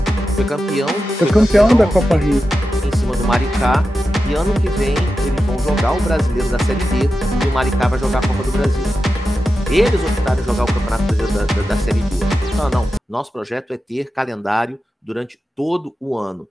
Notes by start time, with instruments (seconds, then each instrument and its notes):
Already playing: synth drone G3
0.07 acid bass G#3, kick, clap, closed hi-hat
0.17 analog synth bass B1, acid bass G3, cross-stick, closed hi-hat
0.27 analog synth bass B1, open hi-hat
0.38 analog synth bass B1, acid bass G3, cross-stick, closed hi-hat
0.48 closed hi-hat, reverse cymbal
0.58 acid bass G4, closed hi-hat
0.68 acid bass G4, cross-stick, open hi-hat
0.79 closed hi-hat
0.89 acid bass B3, cross-stick, clap, open hi-hat
0.99 closed hi-hat
1.09 acid bass G4, open hi-hat
1.19 cross-stick, closed hi-hat
1.29 synth drone G3, acid bass G3, kick, cross-stick, closed hi-hat, crash
1.40 analog synth bass G1, closed hi-hat
1.50 analog synth bass G1, acid bass G4, open hi-hat
1.60 analog synth bass G1, cross-stick, closed hi-hat
1.70 acid bass G#3, kick, clap, closed hi-hat
1.81 analog synth bass G2, acid bass G3, cross-stick, closed hi-hat
1.91 analog synth bass G1, open hi-hat
2.01 analog synth bass G1, acid bass G3, synth arpeggio sound B3, closed hi-hat
2.11 kick, cross-stick, closed hi-hat
2.21 analog synth bass G1, acid bass G4, closed hi-hat
2.32 analog synth bass G1, acid bass G#3, cross-stick, open hi-hat
2.42 analog synth bass G1, closed hi-hat
2.52 acid bass G3, kick, clap, closed hi-hat
2.62 analog synth bass B1, synth arpeggio sound G3, cross-stick, closed hi-hat
2.72 analog synth bass B1, acid bass G4, open hi-hat
2.83 analog synth bass B1, cross-stick, closed hi-hat
2.93 acid bass G#3, kick, closed hi-hat
3.03 analog synth bass F1, acid bass G3, closed hi-hat
3.13 analog synth bass F1, cross-stick, open hi-hat
3.23 analog synth bass F1, acid bass G3, synth arpeggio sound D4, closed hi-hat
3.34 kick, cross-stick, clap, closed hi-hat
3.44 analog synth bass B1, acid bass G4, closed hi-hat
3.54 analog synth bass B1, acid bass G#3, clap, open hi-hat
3.64 analog synth bass B1, synth arpeggio sound D4, cross-stick, closed hi-hat
3.74 acid bass G3, kick, closed hi-hat
3.85 analog synth bass B1, cross-stick, closed hi-hat
3.95 analog synth bass B1, acid bass G4, open hi-hat
4.05 analog synth bass B1, closed hi-hat
4.15 acid bass G#3, kick, cross-stick, clap, closed hi-hat
4.25 analog synth bass G1, acid bass G3, closed hi-hat
4.36 analog synth bass G1, cross-stick, open hi-hat
4.46 analog synth bass G1, acid bass G3, closed hi-hat
4.56 kick, closed hi-hat
4.66 analog synth bass G1, acid bass G4, cross-stick, closed hi-hat
4.76 analog synth bass G1, acid bass G#3, open hi-hat
4.87 analog synth bass G1, cross-stick, closed hi-hat
4.97 acid bass G3, kick, clap, closed hi-hat
5.07 analog synth bass G2, closed hi-hat
5.17 analog synth bass G1, acid bass G4, cross-stick, open hi-hat
5.27 analog synth bass G1
5.38 acid bass G#3, kick, cross-stick, closed hi-hat
5.48 analog synth bass G1, acid bass G3, closed hi-hat
5.58 analog synth bass G1, open hi-hat
5.68 analog synth bass G1, acid bass G3, cross-stick, closed hi-hat
5.78 kick, clap, closed hi-hat
5.89 analog synth bass B1, acid bass G4, cross-stick, closed hi-hat
5.99 analog synth bass B1, acid bass G#3, open hi-hat
6.09 analog synth bass B1, closed hi-hat
6.19 acid bass G3, kick, cross-stick, closed hi-hat
6.29 analog synth bass F1, closed hi-hat
6.40 analog synth bass F1, acid bass G4, cross-stick, open hi-hat
6.50 analog synth bass F1, closed hi-hat
6.60 acid bass G#3, kick, clap, closed hi-hat
6.70 analog synth bass B1, acid bass G3, cross-stick, closed hi-hat
6.80 analog synth bass B1, clap, open hi-hat
6.91 analog synth bass B1, acid bass G3, cross-stick, closed hi-hat
7.01 kick, closed hi-hat
7.11 analog synth bass D1, acid bass G4, closed hi-hat
7.21 analog synth bass D1, acid bass G#3, cross-stick, open hi-hat
7.32 analog synth bass D1, acid bass B3, closed hi-hat
7.42 acid bass G3, kick, cross-stick, clap, closed hi-hat
7.52 analog synth bass C2, closed hi-hat
7.62 analog synth bass C2, acid bass G4, open hi-hat
7.72 analog synth bass C2, cross-stick, closed hi-hat
7.83 acid bass G3, kick, cross-stick, closed hi-hat, ride
7.93 analog synth bass G1, closed hi-hat
8.03 analog synth bass G1, acid bass G#3, open hi-hat
8.13 analog synth bass G1, cross-stick
8.23 acid bass G#3, kick, clap, closed hi-hat, ride
8.34 analog synth bass G2, acid bass G3, cross-stick, closed hi-hat
8.44 analog synth bass G1, open hi-hat
8.54 analog synth bass G1, acid bass G3, synth arpeggio sound B3, closed hi-hat
8.64 kick, cross-stick, closed hi-hat, ride
8.74 analog synth bass G1, acid bass G4, closed hi-hat
8.85 analog synth bass G1, acid bass G#3, cross-stick, open hi-hat
8.95 analog synth bass G1, closed hi-hat
9.05 acid bass G3, kick, clap, closed hi-hat, ride
9.15 analog synth bass B1, synth arpeggio sound G3, cross-stick, closed hi-hat
9.25 analog synth bass B1, acid bass G#3, open hi-hat
9.36 analog synth bass B1, cross-stick, closed hi-hat
9.46 acid bass G#3, kick, closed hi-hat, ride
9.56 analog synth bass F1, acid bass G3, closed hi-hat
9.66 analog synth bass F1, synth arpeggio sound G3, cross-stick, open hi-hat
9.76 analog synth bass F1, acid bass G3, closed hi-hat
9.87 kick, cross-stick, clap, closed hi-hat, ride
9.97 analog synth bass B1, acid bass G4, closed hi-hat
10.07 analog synth bass B1, acid bass G#3, clap, open hi-hat
10.17 analog synth bass B1, cross-stick
10.27 acid bass G3, kick, closed hi-hat, ride
10.38 analog synth bass B1, cross-stick, closed hi-hat
10.48 analog synth bass B1, acid bass G#3, open hi-hat
10.58 analog synth bass B1, closed hi-hat
10.68 acid bass G#3, kick, cross-stick, clap, closed hi-hat, ride
10.78 analog synth bass G1, acid bass G3, closed hi-hat
10.89 analog synth bass G1, cross-stick, open hi-hat
10.99 analog synth bass G1, acid bass G3, closed hi-hat
11.09 kick, closed hi-hat, ride
11.19 analog synth bass G1, acid bass G4, cross-stick, closed hi-hat
11.29 analog synth bass G1, acid bass G#3, open hi-hat
11.40 analog synth bass G1, cross-stick, closed hi-hat
11.50 acid bass G3, kick, clap, closed hi-hat, ride
11.60 analog synth bass G2, closed hi-hat
11.70 analog synth bass G1, acid bass G#3, cross-stick, open hi-hat
11.81 analog synth bass G1, closed hi-hat
11.91 acid bass G#3, kick, cross-stick, closed hi-hat, ride
12.01 analog synth bass G1, acid bass G3, closed hi-hat
12.11 analog synth bass G1, open hi-hat
12.21 analog synth bass G1, acid bass G3, cross-stick, closed hi-hat
12.32 kick, clap, closed hi-hat, ride
12.42 analog synth bass B1, acid bass G4, cross-stick, closed hi-hat
12.52 analog synth bass B1, acid bass G#3, open hi-hat
12.62 analog synth bass B1, closed hi-hat
12.72 acid bass G3, kick, cross-stick, closed hi-hat, ride
12.83 analog synth bass F1, closed hi-hat
12.93 analog synth bass F1, acid bass G#3, cross-stick, open hi-hat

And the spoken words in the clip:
Foi campeão. Foi, foi campeão, campeão, da Copa Rio. Em cima do Maricá. E ano que vem eles vão jogar o brasileiro da Série D e o Maricá vai jogar a Copa do Brasil. Eles optaram em jogar o Campeonato Brasileiro da, da, da Série D. Falaram, não, nosso projeto é ter calendário durante todo o ano.